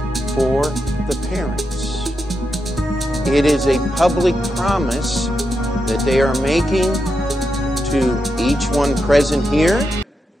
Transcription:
0.00 0.85 G#1 medium
0.00 10.03 G#2 medium
0.00 10.03 B2 medium
0.00 10.03 G#3 medium
0.00 0.12 G#3 medium
0.00 2.73 D#4 medium
0.00 2.76 G#4 medium
0.15 0.27 B3 medium
0.15 maracas medium
0.28 0.35 B3 medium
0.28 maracas soft
0.39 0.47 F#3 medium
0.39 maracas soft
0.52 0.56 G#3 medium
0.63 0.71 G#4 loud
0.63 maracas medium
0.75 0.80 B3 medium
0.75 maracas medium
0.87 2.75 G#1 medium
0.87 0.95 G#3 medium
0.87 maracas soft
0.99 1.07 G#3 medium
1.11 1.22 B3 medium
1.11 maracas medium
1.23 1.28 B3 medium
1.23 maracas soft
1.35 1.43 F#3 medium
1.35 maracas soft
1.47 1.58 G#3 medium
1.58 1.67 G#4 loud
1.58 maracas medium
1.71 1.75 B3 medium
1.71 maracas soft
1.82 1.90 A#3 medium
1.82 maracas soft
1.94 2.02 G#3 medium
2.06 2.17 E4 loud
2.06 maracas medium
2.18 2.23 E4 loud
2.18 maracas soft
2.30 2.38 F#3 medium
2.30 maracas soft
2.42 2.47 B3 medium
2.53 2.62 F#3 medium
2.53 maracas medium
2.66 2.74 G#3 medium
2.66 maracas medium
2.77 4.66 G#1 medium
2.77 2.86 G#3 medium
2.77 10.03 C#4 medium
2.77 3.21 D#4 medium
2.77 10.03 F#4 medium
2.77 3.21 D#5 loud
2.77 maracas soft
2.90 2.97 G#3 medium
3.01 3.12 B3 medium
3.01 maracas medium
3.13 3.18 B3 medium
3.13 maracas soft
3.25 3.33 F#3 medium
3.25 4.22 C#4 loud
3.25 4.22 C#5 loud
3.25 maracas soft
3.37 3.48 G#3 medium
3.49 3.57 G#4 loud
3.49 maracas medium
3.61 3.66 B3 medium
3.61 maracas medium
3.73 3.81 A#3 medium
3.73 maracas soft
3.85 3.93 G#3 medium
3.96 4.08 B3 medium
3.96 maracas medium
4.09 4.16 B3 medium
4.09 maracas soft
4.20 4.28 F#3 medium
4.20 5.06 A#3 medium
4.20 5.06 A#4 medium
4.20 maracas soft
4.33 4.37 G#3 medium
4.44 4.56 G#3 medium
4.44 maracas medium
4.56 4.61 B3 medium
4.56 maracas medium
4.68 6.56 G#1 medium
4.68 4.76 G#3 medium
4.68 maracas soft
4.80 4.88 G#3 medium
4.91 5.03 B3 medium
4.91 maracas medium
5.04 5.09 B3 medium
5.04 maracas soft
5.16 5.24 F#3 medium
5.16 6.49 A#3 loud
5.16 6.49 A#4 loud
5.16 maracas soft
5.28 5.39 G#3 medium
5.39 5.47 G#4 loud
5.39 maracas medium
5.51 5.56 B3 medium
5.51 maracas soft
5.63 5.71 A#3 medium
5.63 maracas soft
5.75 5.83 G#3 medium
5.87 5.98 B3 medium
5.87 maracas medium
5.99 6.07 B3 medium
5.99 maracas soft
6.11 6.19 F#3 medium
6.11 maracas soft
6.23 6.28 G#3 medium
6.35 6.46 G#3 medium
6.35 maracas medium
6.47 6.51 B3 medium
6.47 maracas soft
6.58 8.47 G#1 medium
6.58 6.67 G#3 medium
6.58 7.07 D#4 loud
6.58 7.07 D#5 loud
6.58 maracas soft
6.71 6.78 G#3 loud
6.82 6.93 B3 medium
6.82 maracas medium
6.94 6.99 B3 medium
6.94 maracas soft
7.06 7.14 F#3 medium
7.06 7.92 C#4 loud
7.06 7.92 C#5 loud
7.06 maracas soft
7.18 7.29 G#3 medium
7.30 7.38 G#4 loud
7.30 maracas medium
7.41 7.47 B3 medium
7.41 maracas soft
7.54 7.62 A#3 medium
7.54 maracas soft
7.66 7.74 G#3 medium
7.77 7.89 B3 medium
7.77 maracas medium
7.90 7.97 B3 medium
7.90 maracas soft
8.01 8.09 F#3 medium
8.01 8.98 A#3 loud
8.01 8.98 A#4 loud
8.01 maracas soft
8.13 8.18 G#3 medium
8.25 8.37 G#3 medium
8.25 maracas medium
8.37 8.42 B3 medium
8.37 maracas soft
8.49 10.03 G#1 medium
8.49 8.57 G#3 medium
8.49 maracas soft
8.61 8.69 G#3 medium
8.73 8.84 B3 medium
8.73 maracas medium
8.84 8.90 B3 medium
8.84 maracas soft
8.96 9.05 F#3 medium
8.96 10.03 G#3 loud
8.96 10.03 G#4 loud
8.96 maracas soft
9.09 9.20 G#3 medium
9.20 9.28 G#4 loud
9.20 maracas medium
9.32 9.37 B3 medium
9.32 maracas soft
9.44 9.52 A#3 medium
9.44 reverse cymbal medium
9.44 maracas soft
9.56 9.64 G#3 medium
9.68 9.76 B3 medium
9.68 maracas medium
9.80 9.88 G#3 medium
9.80 maracas soft
9.91 10.03 E4 medium
9.91 maracas soft

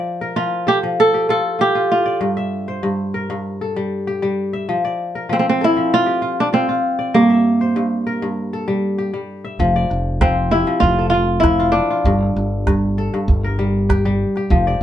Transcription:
0.00 0.35 F3 medium
0.00 0.56 G4 medium
0.00 1.02 D5 medium
0.00 0.42 E5 medium
0.21 0.73 A#4 medium
0.36 0.82 F3 medium
0.36 1.88 F4 medium
0.67 0.76 G4 medium
0.67 1.99 A4 medium
0.83 2.27 F3 medium
1.00 1.30 A4 medium
1.14 2.55 G4 medium
1.29 1.58 F4 medium
1.29 2.62 A4 medium
1.59 1.75 F4 medium
1.59 3.02 G4 medium
1.75 2.43 F4 medium
1.92 3.43 F4 medium
2.06 3.16 D5 medium
2.21 2.82 G2 medium
2.37 3.40 E5 medium
2.68 3.87 C5 medium
2.83 3.29 G2 medium
3.14 3.67 A#4 medium
3.30 4.73 G2 medium
3.61 4.93 A4 medium
3.76 4.21 G3 medium
4.07 5.49 G4 medium
4.22 4.73 G3 medium
4.53 5.35 E5 medium
4.69 5.28 F3 medium
4.85 5.95 D5 medium
5.15 5.67 A#4 medium
5.29 5.75 F3 medium
5.29 5.39 C4 medium
5.39 5.49 C4 medium
5.49 6.53 C4 medium
5.61 6.00 E4 medium
5.61 6.93 A4 medium
5.77 7.19 F3 medium
5.94 7.45 F4 medium
6.06 7.47 G4 medium
6.22 6.52 F4 medium
6.40 6.46 D4 medium
6.53 8.34 C4 medium
6.53 6.68 F4 medium
6.69 7.36 F4 medium
6.99 8.10 D5 medium
7.14 7.75 G2 medium
7.14 9.07 A#3 medium
7.30 8.33 E5 medium
7.61 8.80 C5 medium
7.76 8.21 G2 medium
8.07 8.59 A#4 medium
8.22 9.65 G2 medium
8.53 9.85 A4 medium
8.68 9.12 G3 medium
8.98 10.40 G4 medium
9.14 9.65 G3 medium
9.45 10.27 E5 medium
9.59 9.84 F1 loud
9.59 10.20 F3 medium
9.59 calabash thump medium
9.76 10.87 D5 medium
9.90 10.63 F1 medium
9.90 calabash click soft
10.21 10.66 F3 medium
10.21 12.01 C4 medium
10.21 calabash thump medium
10.21 calabash click medium
10.51 10.86 E4 medium
10.51 11.93 G4 medium
10.67 11.43 F3 medium
10.67 calabash click soft
10.80 11.79 F1 medium
10.80 11.09 F4 medium
10.80 calabash thump medium
10.99 12.30 A4 medium
11.10 11.46 F4 medium
11.14 11.59 F4 medium
11.40 12.97 E4 medium
11.40 calabash thump medium
11.40 calabash click medium
11.45 12.11 F3 medium
11.59 11.90 F4 medium
11.59 calabash click soft
11.72 13.40 D4 medium
11.90 13.42 F4 medium
11.90 calabash click soft
12.04 12.30 G1 loud
12.04 12.66 G2 medium
12.04 calabash thump medium
12.36 13.08 G1 medium
12.36 calabash click soft
12.67 13.13 G2 medium
12.67 calabash thump medium
12.67 calabash click medium
12.98 13.50 A4 medium
13.14 14.56 G2 medium
13.14 calabash click soft
13.28 14.24 G1 medium
13.28 calabash thump medium
13.44 14.72 A#4 medium
13.59 14.04 G3 medium
13.89 14.36 G4 medium
13.89 calabash thump medium
13.89 calabash click medium
14.05 14.56 G3 medium
14.05 calabash click soft
14.36 14.83 G4 medium
14.36 calabash click soft
14.50 14.75 F1 loud
14.50 14.83 F3 medium
14.50 calabash thump medium
14.67 14.83 D5 medium

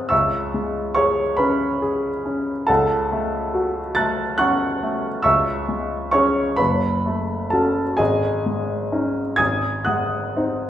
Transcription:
0.00 0.14 C4 soft
0.00 0.14 G#4 soft
0.00 0.14 C#5 medium
0.00 0.14 F#5 soft
0.00 0.14 G#5 medium
0.00 0.10 C#6 medium
0.00 0.14 D#6 medium
0.00 0.10 F#6 medium
0.00 0.14 G#6 medium
0.09 2.65 C#2 medium
0.09 0.92 E5 medium
0.09 0.92 C#6 medium
0.09 0.95 E6 medium
0.54 1.22 G#3 soft
0.95 1.65 G#4 medium
0.95 1.36 C#5 medium
0.95 1.38 C#6 medium
1.37 2.08 C#4 medium
1.37 2.64 B4 medium
1.37 2.67 B5 medium
1.82 2.51 G#4 medium
2.26 2.69 C#4 soft
2.67 5.20 C#2 medium
2.67 3.92 A4 medium
2.67 3.92 F#5 medium
2.67 3.95 A5 medium
3.12 3.79 A3 soft
3.54 4.22 F#4 soft
3.95 4.65 A3 soft
3.95 4.36 A5 medium
3.95 4.36 F#6 medium
3.95 4.38 A6 medium
4.38 5.07 C#4 medium
4.38 5.20 F#5 medium
4.38 5.20 C#6 medium
4.38 5.24 F#6 medium
4.83 5.25 A3 medium
5.23 6.55 C#2 medium
5.23 6.09 E5 medium
5.23 6.09 C#6 medium
5.23 6.12 E6 medium
5.69 6.40 G#3 soft
6.11 6.55 C#4 soft
6.11 6.56 G#4 medium
6.11 6.55 C#5 medium
6.11 6.58 C#6 medium
6.56 7.96 F#1 medium
6.56 7.48 B4 medium
6.56 7.51 B5 medium
7.06 7.81 A3 soft
7.50 7.96 C#4 soft
7.50 7.96 F#4 soft
7.50 7.96 A4 medium
7.50 7.98 A5 medium
7.97 9.35 G#1 medium
7.97 9.34 G#4 medium
7.97 9.34 D#5 medium
7.97 9.36 G#5 medium
8.46 9.20 G#3 soft
8.92 9.35 C#4 soft
8.92 9.35 D#4 soft
9.36 10.69 G#1 medium
9.36 9.84 G#5 medium
9.36 9.83 D#6 medium
9.36 9.86 G#6 medium
9.85 10.66 G#3 soft
9.85 10.69 F#5 medium
9.85 10.69 D#6 medium
9.85 10.69 F#6 medium
10.36 10.69 C4 soft
10.36 10.69 D#4 soft

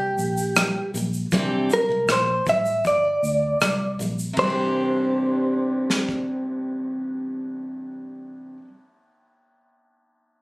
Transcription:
0.00 0.11 C2 medium
0.00 0.90 G4 medium
0.18 0.80 A#1 medium
0.18 shaker soft
0.37 shaker soft
0.56 0.86 C3 medium
0.56 0.87 E3 medium
0.56 0.88 G3 medium
0.56 cross-stick medium
0.56 shaker medium
0.94 1.25 A#1 medium
0.94 1.25 C3 medium
0.94 1.25 E3 medium
0.94 1.26 G3 medium
0.94 shaker soft
1.14 shaker soft
1.32 1.63 C2 medium
1.32 1.69 C3 medium
1.32 1.70 E3 medium
1.32 1.71 G3 medium
1.32 1.71 C4 medium
1.32 1.71 D4 medium
1.32 1.71 G4 medium
1.32 kick medium
1.32 shaker medium
1.70 1.87 C3 soft
1.70 1.89 E3 soft
1.70 1.90 G3 medium
1.70 2.11 A#4 medium
1.70 shaker soft
1.89 2.05 C2 medium
1.89 2.19 C3 soft
1.89 2.20 E3 soft
1.89 2.21 G3 soft
2.08 2.39 A#1 medium
2.08 cross-stick medium
2.08 shaker soft
2.12 2.46 C5 medium
2.46 2.85 A1 medium
2.46 2.77 C3 soft
2.46 2.78 E3 medium
2.46 2.79 G3 medium
2.46 2.87 E5 medium
2.46 kick medium
2.46 shaker soft
2.65 shaker soft
2.85 3.16 G1 medium
2.85 3.96 D5 medium
2.85 kick medium
2.85 shaker medium
3.23 3.54 D2 medium
3.23 shaker soft
3.61 3.92 C2 medium
3.61 3.91 C3 soft
3.61 3.92 E3 soft
3.61 3.93 G3 medium
3.61 cross-stick medium
3.61 shaker medium
3.99 4.31 A#1 medium
3.99 4.30 C3 soft
3.99 4.30 E3 medium
3.99 4.31 G3 medium
3.99 shaker soft
4.19 shaker soft
4.33 8.57 C3 medium
4.33 kick medium
4.33 ride medium
4.38 8.57 C2 medium
4.38 8.61 E3 medium
4.38 8.64 G3 medium
4.38 8.59 C5 medium
4.44 8.67 C4 medium
4.44 8.70 D4 medium
4.50 8.74 G4 medium
5.90 snare soft
6.09 kick medium

